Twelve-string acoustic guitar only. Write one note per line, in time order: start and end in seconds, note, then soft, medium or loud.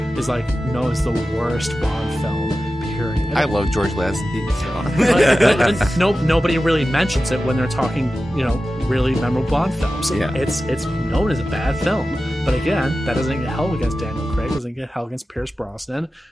0.00 0.15 A3 soft
0.00 0.16 E4 soft
0.00 0.16 A4 soft
0.16 0.66 E3 medium
0.16 0.66 A3 medium
0.16 0.67 E4 medium
0.16 0.66 A4 medium
0.67 0.82 A3 soft
0.67 0.83 E4 soft
0.67 0.83 A4 soft
0.83 1.15 E3 medium
0.83 1.16 A3 medium
0.83 1.17 E4 medium
0.83 1.17 A4 medium
1.16 1.50 D3 medium
1.16 1.49 E3 medium
1.16 1.49 A3 medium
1.16 1.50 E4 medium
1.16 1.51 A4 medium
1.50 1.66 E3 medium
1.50 1.66 A3 medium
1.50 1.66 E4 medium
1.50 1.64 A4 medium
1.66 1.83 A3 soft
1.66 1.83 E4 soft
1.66 1.82 A4 medium
1.83 2.16 D3 medium
1.83 2.15 E3 medium
1.83 2.16 A3 medium
1.83 2.17 E4 medium
1.83 2.17 A4 medium
2.16 2.48 E3 medium
2.16 2.49 A3 medium
2.16 2.49 E4 medium
2.16 2.50 A4 medium
2.49 2.66 D3 medium
2.49 2.66 E3 medium
2.49 2.67 A3 medium
2.49 2.65 E4 medium
2.49 2.64 A4 medium
2.65 2.82 A3 soft
2.65 2.83 E4 soft
2.65 2.82 A4 medium
2.82 3.32 E3 medium
2.82 3.33 A3 medium
2.82 3.32 E4 medium
2.82 3.30 A4 medium
3.31 3.48 A3 soft
3.31 3.50 E4 soft
3.31 3.49 A4 soft
3.48 3.82 E3 medium
3.48 3.82 A3 medium
3.48 3.83 E4 medium
3.48 3.83 A4 medium
3.83 4.16 D3 medium
3.83 4.14 E3 medium
3.83 4.15 A3 medium
3.83 4.15 E4 medium
3.83 4.17 A4 medium
4.15 4.32 E3 medium
4.15 4.33 A3 medium
4.15 4.33 E4 medium
4.15 4.32 A4 medium
4.33 4.50 A3 soft
4.33 4.51 E4 soft
4.33 4.50 A4 medium
4.50 4.83 B2 medium
4.50 4.83 F#3 medium
4.50 4.83 D4 medium
4.50 4.84 F#4 medium
4.50 4.84 B4 medium
4.84 5.16 F#3 medium
4.84 5.16 D4 medium
4.84 5.17 F#4 medium
4.84 5.18 B4 medium
5.16 5.33 B2 medium
5.16 5.33 F#3 medium
5.16 5.33 D4 medium
5.16 5.34 F#4 medium
5.16 5.31 B4 medium
5.33 5.50 D4 soft
5.33 5.50 F#4 medium
5.33 5.49 B4 medium
5.51 6.00 F#3 medium
5.51 6.00 D4 medium
5.51 6.01 F#4 medium
5.51 5.99 B4 medium
6.01 6.16 D4 soft
6.01 6.17 F#4 soft
6.01 6.17 B4 medium
6.15 6.49 F#3 medium
6.15 6.49 D4 medium
6.15 6.49 F#4 medium
6.15 6.51 B4 medium
6.49 6.83 B2 medium
6.49 6.81 F#3 medium
6.49 6.83 D4 medium
6.49 6.83 F#4 medium
6.49 6.84 B4 medium
6.82 6.99 F#3 medium
6.82 7.00 D4 medium
6.82 6.98 F#4 medium
6.86 6.97 B4 medium
6.98 7.16 D4 soft
6.98 7.16 F#4 medium
6.98 7.15 B4 medium
7.15 7.49 A2 medium
7.15 7.49 E3 medium
7.15 7.47 G3 medium
7.15 7.48 A3 medium
7.15 7.49 C#4 medium
7.15 7.50 A4 medium
7.48 7.81 G3 medium
7.48 7.81 A3 medium
7.48 7.82 C#4 medium
7.48 7.82 A4 medium
7.81 7.99 A2 medium
7.81 7.99 E3 medium
7.81 7.99 G3 medium
7.81 7.99 A3 medium
7.81 7.99 C#4 medium
7.81 7.97 A4 medium
7.99 8.13 G3 soft
7.99 8.15 A3 soft
7.99 8.15 C#4 soft
7.99 8.16 A4 soft
8.15 8.65 G3 medium
8.15 8.66 A3 medium
8.15 8.65 C#4 medium
8.15 8.63 A4 medium
8.64 8.79 G3 soft
8.64 8.80 A3 soft
8.64 8.80 C#4 soft
8.64 8.82 A4 soft
8.80 9.14 G3 medium
8.80 9.15 A3 medium
8.80 9.15 C#4 medium
8.80 9.15 A4 medium
9.14 9.48 A2 medium
9.14 9.49 E3 medium
9.14 9.45 G3 medium
9.14 9.46 A3 medium
9.14 9.47 C#4 medium
9.14 9.49 A4 medium
9.47 9.65 G3 medium
9.47 9.64 A3 medium
9.47 9.64 C#4 medium
9.47 9.62 A4 medium
9.63 9.80 G3 medium
9.63 9.81 A3 soft
9.63 9.81 C#4 medium
9.63 9.80 A4 medium
9.80 10.15 D3 medium
9.80 10.12 E3 medium
9.80 10.14 D4 medium
9.80 10.14 E4 medium
9.80 10.15 A4 medium
10.13 10.47 E3 medium
10.13 10.47 D4 medium
10.13 10.48 E4 medium
10.13 10.48 A4 medium
10.46 10.65 D3 medium
10.46 10.66 E3 medium
10.46 10.66 D4 medium
10.46 10.66 E4 medium
10.46 10.63 A4 medium
10.65 10.82 D4 soft
10.65 10.83 E4 soft
10.65 10.82 A4 soft
10.81 11.32 E3 medium
10.81 11.33 D4 medium
10.81 11.32 E4 medium
10.81 11.31 A4 medium
11.32 11.49 D4 soft
11.32 11.49 E4 soft
11.32 11.49 A4 soft
11.48 11.80 E3 soft
11.48 11.81 D4 medium
11.48 11.81 E4 medium
11.48 11.82 A4 medium
11.81 12.15 D3 medium
11.81 12.14 E3 medium
11.81 12.15 D4 medium
11.81 12.16 E4 medium
11.81 12.16 A4 medium
12.15 12.33 E3 medium
12.15 12.33 D4 medium
12.15 12.31 E4 medium
12.15 12.29 A4 medium
12.31 12.47 D4 soft
12.31 12.48 E4 soft
12.31 12.49 A4 medium
12.47 12.82 D3 medium
12.47 12.80 E3 medium
12.47 12.82 D4 medium
12.47 12.82 E4 medium
12.47 12.83 A4 medium
12.82 13.13 E3 soft
12.82 13.14 D4 medium
12.82 13.15 E4 medium
12.82 13.15 A4 medium
13.14 13.32 D3 medium
13.14 13.32 E3 medium
13.14 13.33 D4 medium
13.14 13.31 E4 medium
13.14 13.30 A4 medium
13.31 13.48 D4 soft
13.31 13.49 E4 soft
13.31 13.49 A4 soft
13.48 13.99 E3 medium
13.48 14.00 D4 medium
13.48 13.99 E4 medium
13.48 13.97 A4 medium
13.98 14.16 D4 soft
13.98 14.17 E4 soft
13.98 14.16 A4 soft
14.16 14.48 E3 medium
14.16 14.49 D4 medium
14.16 14.49 E4 medium
14.16 14.49 A4 medium
14.48 14.59 D3 medium
14.48 14.59 E3 medium
14.48 14.59 D4 medium
14.48 14.59 E4 medium
14.48 14.59 A4 medium